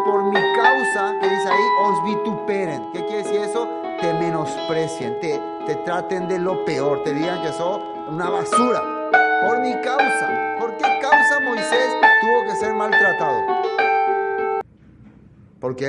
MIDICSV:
0, 0, Header, 1, 3, 480
1, 0, Start_track
1, 0, Tempo, 585366
1, 1227, Time_signature, 12, 3, 24, 8
1, 11981, End_track
2, 0, Start_track
2, 0, Title_t, "Mandolin"
2, 0, Program_c, 0, 25
2, 0, Note_on_c, 0, 83, 88
2, 285, Note_off_c, 0, 83, 0
2, 289, Note_on_c, 0, 82, 103
2, 523, Note_off_c, 0, 82, 0
2, 527, Note_on_c, 0, 81, 97
2, 1007, Note_off_c, 0, 81, 0
2, 1010, Note_on_c, 0, 82, 80
2, 1235, Note_off_c, 0, 82, 0
2, 1238, Note_on_c, 0, 83, 82
2, 2640, Note_off_c, 0, 83, 0
2, 6990, Note_on_c, 0, 75, 88
2, 7433, Note_off_c, 0, 75, 0
2, 7491, Note_on_c, 0, 78, 93
2, 8189, Note_off_c, 0, 78, 0
2, 8192, Note_on_c, 0, 79, 99
2, 8635, Note_off_c, 0, 79, 0
2, 8885, Note_on_c, 0, 79, 99
2, 8952, Note_off_c, 0, 79, 0
2, 9118, Note_on_c, 0, 81, 105
2, 9608, Note_off_c, 0, 81, 0
2, 9611, Note_on_c, 0, 82, 89
2, 9860, Note_off_c, 0, 82, 0
2, 9864, Note_on_c, 0, 81, 112
2, 10588, Note_off_c, 0, 81, 0
2, 10598, Note_on_c, 0, 81, 91
2, 11300, Note_off_c, 0, 81, 0
2, 11303, Note_on_c, 0, 79, 86
2, 11981, Note_off_c, 0, 79, 0
2, 11981, End_track
3, 0, Start_track
3, 0, Title_t, "Steel-string acoustic guitar"
3, 0, Program_c, 1, 25
3, 0, Note_on_c, 1, 46, 75
3, 0, Note_on_c, 1, 52, 64
3, 0, Note_on_c, 1, 61, 68
3, 41, Note_on_c, 1, 67, 64
3, 218, Note_off_c, 1, 46, 0
3, 266, Note_off_c, 1, 67, 0
3, 276, Note_on_c, 1, 67, 69
3, 497, Note_on_c, 1, 46, 78
3, 741, Note_off_c, 1, 67, 0
3, 751, Note_on_c, 1, 67, 65
3, 934, Note_off_c, 1, 46, 0
3, 978, Note_off_c, 1, 67, 0
3, 988, Note_on_c, 1, 67, 63
3, 1198, Note_off_c, 1, 67, 0
3, 1201, Note_off_c, 1, 61, 0
3, 1227, Note_on_c, 1, 40, 79
3, 1235, Note_on_c, 1, 68, 72
3, 1466, Note_on_c, 1, 64, 54
3, 1659, Note_off_c, 1, 40, 0
3, 1707, Note_off_c, 1, 68, 0
3, 1710, Note_on_c, 1, 68, 62
3, 1950, Note_on_c, 1, 40, 68
3, 2180, Note_off_c, 1, 64, 0
3, 2183, Note_on_c, 1, 64, 58
3, 2380, Note_off_c, 1, 40, 0
3, 2417, Note_off_c, 1, 68, 0
3, 2420, Note_on_c, 1, 68, 67
3, 2662, Note_off_c, 1, 68, 0
3, 2665, Note_on_c, 1, 40, 81
3, 2666, Note_on_c, 1, 68, 77
3, 2897, Note_off_c, 1, 64, 0
3, 2906, Note_on_c, 1, 64, 59
3, 3098, Note_off_c, 1, 40, 0
3, 3142, Note_off_c, 1, 68, 0
3, 3145, Note_on_c, 1, 66, 75
3, 3266, Note_off_c, 1, 66, 0
3, 3266, Note_on_c, 1, 68, 56
3, 3392, Note_on_c, 1, 40, 73
3, 3626, Note_off_c, 1, 64, 0
3, 3646, Note_on_c, 1, 61, 56
3, 3747, Note_off_c, 1, 61, 0
3, 3747, Note_on_c, 1, 64, 45
3, 3821, Note_off_c, 1, 40, 0
3, 3862, Note_off_c, 1, 68, 0
3, 3872, Note_on_c, 1, 68, 59
3, 4080, Note_off_c, 1, 68, 0
3, 4104, Note_off_c, 1, 52, 0
3, 4106, Note_off_c, 1, 64, 0
3, 4110, Note_on_c, 1, 40, 82
3, 4111, Note_on_c, 1, 68, 67
3, 4355, Note_on_c, 1, 64, 50
3, 4540, Note_off_c, 1, 40, 0
3, 4582, Note_off_c, 1, 68, 0
3, 4592, Note_on_c, 1, 68, 66
3, 4836, Note_on_c, 1, 40, 74
3, 5069, Note_off_c, 1, 64, 0
3, 5082, Note_on_c, 1, 64, 58
3, 5262, Note_off_c, 1, 40, 0
3, 5305, Note_off_c, 1, 68, 0
3, 5315, Note_on_c, 1, 68, 74
3, 5549, Note_off_c, 1, 68, 0
3, 5556, Note_on_c, 1, 40, 68
3, 5561, Note_on_c, 1, 68, 71
3, 5785, Note_off_c, 1, 64, 0
3, 5788, Note_on_c, 1, 61, 57
3, 5921, Note_off_c, 1, 61, 0
3, 5921, Note_on_c, 1, 64, 43
3, 5981, Note_off_c, 1, 40, 0
3, 6027, Note_off_c, 1, 68, 0
3, 6037, Note_on_c, 1, 68, 60
3, 6281, Note_on_c, 1, 40, 73
3, 6506, Note_off_c, 1, 64, 0
3, 6516, Note_on_c, 1, 64, 61
3, 6704, Note_off_c, 1, 40, 0
3, 6749, Note_off_c, 1, 68, 0
3, 6758, Note_on_c, 1, 68, 67
3, 6960, Note_off_c, 1, 64, 0
3, 6961, Note_off_c, 1, 68, 0
3, 6983, Note_on_c, 1, 47, 79
3, 6987, Note_on_c, 1, 69, 70
3, 7232, Note_on_c, 1, 63, 51
3, 7415, Note_off_c, 1, 47, 0
3, 7471, Note_off_c, 1, 69, 0
3, 7474, Note_on_c, 1, 69, 66
3, 7720, Note_on_c, 1, 47, 70
3, 7947, Note_off_c, 1, 63, 0
3, 7959, Note_on_c, 1, 63, 56
3, 8143, Note_off_c, 1, 47, 0
3, 8198, Note_off_c, 1, 69, 0
3, 8201, Note_on_c, 1, 69, 65
3, 8428, Note_on_c, 1, 47, 81
3, 8429, Note_off_c, 1, 69, 0
3, 8433, Note_on_c, 1, 69, 62
3, 8652, Note_off_c, 1, 63, 0
3, 8662, Note_on_c, 1, 63, 58
3, 8857, Note_off_c, 1, 47, 0
3, 8896, Note_off_c, 1, 69, 0
3, 8906, Note_on_c, 1, 69, 64
3, 9133, Note_on_c, 1, 47, 67
3, 9363, Note_off_c, 1, 63, 0
3, 9367, Note_on_c, 1, 61, 61
3, 9483, Note_off_c, 1, 61, 0
3, 9483, Note_on_c, 1, 63, 56
3, 9570, Note_off_c, 1, 47, 0
3, 9603, Note_off_c, 1, 69, 0
3, 9613, Note_on_c, 1, 69, 70
3, 9830, Note_off_c, 1, 69, 0
3, 9846, Note_on_c, 1, 45, 74
3, 9851, Note_on_c, 1, 69, 74
3, 9854, Note_off_c, 1, 63, 0
3, 10098, Note_on_c, 1, 67, 51
3, 10288, Note_off_c, 1, 45, 0
3, 10326, Note_off_c, 1, 69, 0
3, 10336, Note_on_c, 1, 69, 64
3, 10581, Note_on_c, 1, 45, 75
3, 10803, Note_off_c, 1, 67, 0
3, 10813, Note_on_c, 1, 67, 55
3, 11016, Note_off_c, 1, 45, 0
3, 11049, Note_off_c, 1, 69, 0
3, 11052, Note_on_c, 1, 66, 76
3, 11178, Note_off_c, 1, 66, 0
3, 11178, Note_on_c, 1, 69, 58
3, 11298, Note_off_c, 1, 69, 0
3, 11302, Note_on_c, 1, 45, 78
3, 11307, Note_on_c, 1, 69, 66
3, 11526, Note_off_c, 1, 67, 0
3, 11536, Note_on_c, 1, 67, 58
3, 11737, Note_off_c, 1, 45, 0
3, 11782, Note_off_c, 1, 69, 0
3, 11792, Note_on_c, 1, 69, 75
3, 11981, Note_off_c, 1, 67, 0
3, 11981, Note_off_c, 1, 69, 0
3, 11981, End_track
0, 0, End_of_file